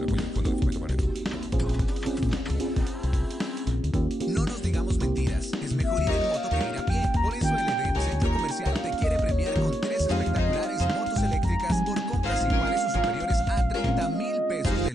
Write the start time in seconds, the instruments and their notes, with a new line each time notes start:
Already playing: fm electric piano A#3 C4 D#4 G4
0.08 fingered electric bass G#2, kick, closed hi-hat
0.18 muted fingered electric bass stroke, snare, closed hi-hat
0.36 fingered electric bass G#1, closed hi-hat
0.45 fm electric piano A#3 C4 D#4 F#4, kick, closed hi-hat
0.54 fm electric piano G4
0.62 fingered electric bass C2, kick, closed hi-hat
0.72 muted fingered electric bass stroke, closed hi-hat
0.89 fingered electric bass C2, closed hi-hat
0.99 kick, closed hi-hat
1.16 closed hi-hat
1.26 snare, closed hi-hat
1.43 closed hi-hat
1.52 fingered electric bass A#1, fm electric piano C4 C#4 F4 G#4, kick, closed hi-hat
1.69 closed hi-hat
1.79 kick, closed hi-hat
1.96 closed hi-hat
2.06 fm electric piano C4 C#4 F4 G#4, muted fingered electric bass stroke, closed hi-hat
2.23 fingered electric bass A#2, kick, closed hi-hat
2.33 muted fingered electric bass stroke, snare, closed hi-hat
2.50 fingered electric bass C#2, closed hi-hat
2.60 fm electric piano C4 C#4 F4 G#4, closed hi-hat
2.76 fingered electric bass A#1, kick, closed hi-hat
2.87 closed hi-hat
3.03 fingered electric bass C2, closed hi-hat
3.13 kick, closed hi-hat
3.31 closed hi-hat
3.40 snare, closed hi-hat
3.57 closed hi-hat
3.67 fingered electric bass A#1, closed hi-hat
3.83 fingered electric bass D2, closed hi-hat
3.94 fingered electric bass D#2, fm electric piano A#3 C#4 F4 G4, kick, closed hi-hat
4.11 closed hi-hat
4.20 fm electric piano A#3 C#4 F4 G4, muted fingered electric bass stroke, closed hi-hat
4.37 fingered electric bass D#3, kick, closed hi-hat
4.47 muted fingered electric bass stroke, snare, closed hi-hat
4.64 fingered electric bass F2, closed hi-hat
4.74 fm electric piano A#3 C#4 F4 G4, kick, closed hi-hat
4.90 fingered electric bass D#2, kick, closed hi-hat
5.00 fingered electric bass C2, fm electric piano A#3 C4 E4 G4, closed hi-hat
5.17 fingered electric bass C2, closed hi-hat
5.27 kick, snare, closed hi-hat
5.44 closed hi-hat
5.53 snare, closed hi-hat
5.70 fingered electric bass C3, closed hi-hat
5.80 soft synth lead E5, kick, closed hi-hat
5.97 fingered electric bass D2, closed hi-hat
6.07 fingered electric bass D#2, fm electric piano A#3 C#4 F4 G4, string section D#4 G4 A#4 C#5, soft synth lead D#5, kick, closed hi-hat, crash
6.24 closed hi-hat
6.34 soft synth lead F5, closed hi-hat
6.51 fingered electric bass D#2, string section D#4 G4 A#4 C#5, closed hi-hat
6.61 snare, closed hi-hat
6.77 muted fingered electric bass stroke, closed hi-hat
6.87 fingered electric bass F2, soft synth lead G5, kick, open hi-hat
7.04 kick, closed hi-hat
7.14 fingered electric bass D#2, soft synth lead A#5, kick, closed hi-hat
7.31 closed hi-hat
7.41 fingered electric bass D#3, fm electric piano A#3 C#4 F4 G4, soft synth lead G5, kick, snare, closed hi-hat
7.58 closed hi-hat
7.68 snare, closed hi-hat
7.85 fingered electric bass D#2, kick, closed hi-hat
7.95 fingered electric bass C#2, string section D#4 G4 A#4 C#5, soft synth lead G#5, open hi-hat
8.12 fingered electric bass D2, closed hi-hat
8.21 fingered electric bass D#2, fm electric piano A#3 C#4 F4 G4, string section D#4 G4 A#4 C#5, soft synth lead A#5, kick, closed hi-hat
8.39 closed hi-hat
8.49 soft synth lead G5, closed hi-hat
8.65 fingered electric bass C#2, string section D#4 G4 A#4 C#5, closed hi-hat
8.72 soft synth lead E5, snare, closed hi-hat
8.77 soft synth lead F5
8.92 muted fingered electric bass stroke, closed hi-hat
9.02 fingered electric bass D#2, soft synth lead D#5, kick, open hi-hat
9.19 kick, closed hi-hat
9.29 fingered electric bass D#2, soft synth lead C#5, kick, closed hi-hat
9.45 string section D#4 G4 A#4 C#5, closed hi-hat
9.56 fingered electric bass D#3, fm electric piano A#3 C#4 F4 G4, kick, snare, closed hi-hat
9.73 closed hi-hat
9.83 snare, closed hi-hat
9.99 fingered electric bass D#2, closed hi-hat
10.09 fingered electric bass F2, fm electric piano G#3 C4 D#4 G4, string section D#4 F4 G#4 C5, soft synth lead F5, open hi-hat
10.26 fingered electric bass E2, closed hi-hat
10.36 fingered electric bass F2, string section D#4 F4 G#4 C5, soft synth lead D#5, kick, closed hi-hat
10.53 closed hi-hat
10.63 soft synth lead F5, closed hi-hat
10.79 fingered electric bass F2, string section D#4 F4 G#4 C5, closed hi-hat
10.90 snare, closed hi-hat
11.06 muted fingered electric bass stroke, closed hi-hat
11.16 fingered electric bass G#2, soft synth lead G5, kick, open hi-hat
11.33 kick, closed hi-hat
11.43 fingered electric bass F2, soft synth lead A#5, kick, closed hi-hat
11.60 closed hi-hat
11.70 fingered electric bass F3, fm electric piano G3 G#3 C4 D#4, soft synth lead G#5, kick, snare, closed hi-hat
11.86 closed hi-hat
11.96 snare, closed hi-hat
12.13 fingered electric bass F2, kick, closed hi-hat
12.23 fingered electric bass G#1, string section D#4 F4 G#4 C5, soft synth lead F5, open hi-hat
12.40 fingered electric bass A1, closed hi-hat
12.50 fingered electric bass A#1, fm electric piano G#3 C4 C#4 F4, string section C#4 F4 G#4 A#4, kick, closed hi-hat
12.67 closed hi-hat
12.77 closed hi-hat
12.94 fingered electric bass G#1, string section C#4 F4 G#4 A#4, closed hi-hat
13.04 snare, closed hi-hat
13.20 muted fingered electric bass stroke, closed hi-hat
13.30 fingered electric bass A#1, kick, open hi-hat
13.47 kick, closed hi-hat
13.57 fingered electric bass A#1, kick, closed hi-hat
13.74 string section C#4 F4 G#4 A#4, closed hi-hat
13.84 fingered electric bass A#2, fm electric piano G#3 C4 C#4 F4, kick, snare, closed hi-hat
14.01 closed hi-hat
14.13 soft synth lead D#5
14.64 fingered electric bass F1, analog synth pad D#3 G#3 F4, fm electric piano G#3 C4 D#4 G4, string section D#4 F4 G#4 C5, soft synth lead F5, kick, closed hi-hat, crash
14.82 closed hi-hat